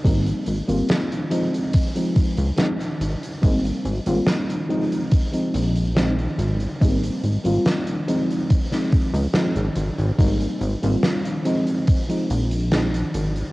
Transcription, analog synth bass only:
\new Staff \with { instrumentName = "Analog synth bass" } { \clef bass \time 4/4 \key aes \major \tempo 4 = 71 aes,,16 r16 aes,,16 aes,,16 r4. r16 des,16 r8 aes,,16 r16 | aes,,16 r16 aes,,16 aes,,16 r4. bes,,8. r16 aes,,16 r16 | aes,,16 r16 aes,,16 aes,,16 r4. r16 des,16 r16 aes,,16 aes,,16 aes,,16 | aes,,16 r16 aes,,16 aes,,16 r4. bes,,8. r16 aes,,16 r16 | }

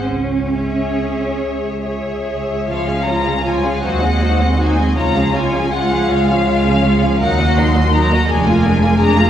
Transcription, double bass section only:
\new Staff \with { instrumentName = "Double bass section" } { \clef bass \time 6/8 \key cis \minor \tempo 4. = 53 cis,4. cis,4. | \key des \major des,4. ees,4. | des,4. des,4. | ees,4. f,,4. | }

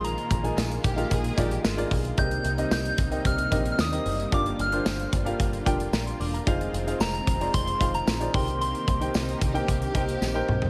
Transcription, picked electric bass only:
\new Staff \with { instrumentName = "Picked electric bass" } { \clef bass \time 4/4 \key c \minor \tempo 4 = 112 bes,,8 bes,,8 bes,,8 bes,,8 bes,,8 bes,,8 aes,,8 b,,8 | c,8 c,8 c,8 c,8 c,8 bes,,8 ees,8 fis,,8 | g,,8 g,,8 g,,8 g,,8 g,,8 f,,8 bes,,8 e,,8 | f,,8 f,,8 f,,8 f,,8 f,,8 f,,8 bes,,8 c,8~ |
c,8 c,8 c,8 c,8 c,8 c,8 bes,,8 b,,8 | }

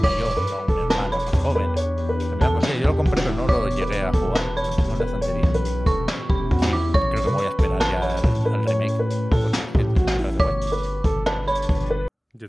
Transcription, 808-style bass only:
\new Staff \with { instrumentName = "808-style bass" } { \clef bass \time 4/4 \key e \dorian \tempo 4 = 139 e,,8. g,16 r8 e,,4. e,4~ | e,4. e,8 r8 e,8 e,,4 | e,,4. e,,4. e,,4~ | e,,8 b,,4 e,,8 r8 e,,8 e,4 |
a,,8. cis16 r8 a,,4. a,4~ | a,4. a,8 r8 a,8 a,,4 | g,,4. g,,4. g,,4 | }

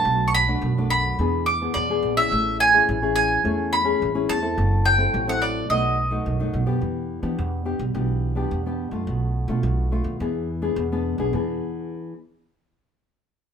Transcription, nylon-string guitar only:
\new Staff \with { instrumentName = "Nylon-string guitar" } { \time 4/4 \key b \phrygian \tempo 4 = 106 << { <fis a d'>8. <fis a d'>8 <fis a d'>8. <b d' gis'>8 r16 <b d' gis'>8 <b d' gis'>8 <cis' e' gis'>16~ | <cis' e' gis'>8. <cis' e' gis'>8 <cis' e' gis'>8. <cis' e' gis'>8. <cis' e' gis'>8 <cis' e' gis'>8 <c' e' a'>16~ | <c' e' a'>8. <c' e' a'>8 <c' e' a'>8. <fis a dis'>8 r16 <fis a dis'>8 <fis a dis'>8 <b d' g'>16~ | <b d' g'>8. <b d' g'>8. <b d' g'>16 r16 <b d' g'>8. <b d' g'>8 <b d' g'>8 <a d' f'>16~ |
<a d' f'>8. <a d' f'>8. <a d' f'>8 <b d' gis'>8 r16 <b d' gis'>8 <b d' gis'>8 <b d' gis'>16~ | <b d' gis'>8. r2. r16 | } \\ { b,4 fis,4 e4 b,4 | a4 e4 a4 e4 | fis4 fis4 b,4 fis,4 | e4 b,4 e4 b,4 |
b,4 b,4 e4 b,4 | <e b d' gis'>8 r2. r8 | } >> }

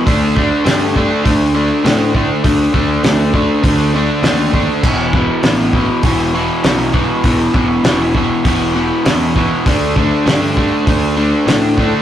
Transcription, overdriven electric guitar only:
\new Staff \with { instrumentName = "Overdriven electric guitar" } { \clef bass \time 4/4 \key d \mixolydian \tempo 4 = 100 <d a d'>8 <d a d'>8 <d a d'>8 <d a d'>8 <d a d'>8 <d a d'>8 <d a d'>8 <d a d'>8 | <d a d'>8 <d a d'>8 <d a d'>8 <d a d'>8 <d a d'>8 <d a d'>8 <d a d'>8 <d a d'>8 | <e, b, e>8 <e, b, e>8 <e, b, e>8 <e, b, e>8 <e, b, e>8 <e, b, e>8 <e, b, e>8 <e, b, e>8 | <e, b, e>8 <e, b, e>8 <e, b, e>8 <e, b, e>8 <e, b, e>8 <e, b, e>8 <e, b, e>8 <e, b, e>8 |
<d a d'>8 <d a d'>8 <d a d'>8 <d a d'>8 <d a d'>8 <d a d'>8 <d a d'>8 <d a d'>8 | }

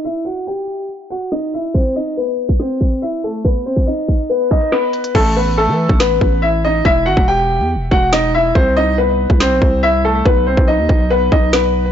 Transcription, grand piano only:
\new Staff \with { instrumentName = "Grand piano" } { \time 4/4 \key e \minor \tempo 4 = 141 <e' e''>8 <fis' fis''>8 <g' g''>4 r8 <fis' fis''>8 <dis' dis''>8 <e' e''>8 | <c' c''>8 <dis' dis''>8 <b b'>4 <c' c''>4 <e' e''>8 <a a'>8 | <b b'>8 <c' c''>8 <dis' dis''>4 <b b'>8 <dis' dis''>8 <b b'>4 | <a a'>8 <b b'>8 <a a'>4 <b b'>4 <e' e''>8 <dis' dis''>8 |
<e' e''>8 <fis' fis''>8 <g' g''>4 r8 <fis' fis''>8 <dis' dis''>8 <e' e''>8 | <c' c''>8 <dis' dis''>8 <b b'>4 <c' c''>4 <e' e''>8 <a a'>8 | <b b'>8 <c' c''>8 <dis' dis''>4 <b b'>8 <dis' dis''>8 <b b'>4 | }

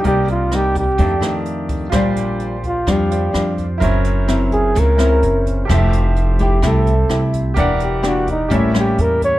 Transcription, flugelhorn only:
\new Staff \with { instrumentName = "Flugelhorn" } { \time 4/4 \key bes \major \tempo 4 = 128 g'8 f'8 g'8 g'4. r4 | r4. f'8 g'4. r8 | r4. aes'8 ais'4. r8 | r4. g'8 a'4. r8 |
r8 g'8 fis'8 ees'8 e'8 g'8 bes'8 cis''8 | }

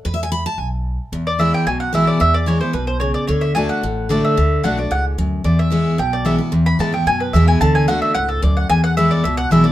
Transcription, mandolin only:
\new Staff \with { instrumentName = "Mandolin" } { \time 4/4 \key e \mixolydian \tempo 4 = 222 r1 | r8 d''8 e''8 g''8 gis''8 fis''8 e''8 d''8 | e''8 d''8 cis''8 c''8 b'8 c''8 cis''8 d''8 | cis''8 e''8 gis''8 fis''4. d''8 e''8~ |
e''4 fis''8 d''8 fis''8 r4. | d''8 e''4. g''8 d''8 e''8 r8 | r8 b''8 a''8 g''8 gis''8 b'8 e''8 gis''8 | a''8 gis''8 fis''8 e''8 fis''8 a'8 d''8 fis''8 |
gis''8 fis''8 e''8 d''8 e''8 fis''8 e''8 d''8 | }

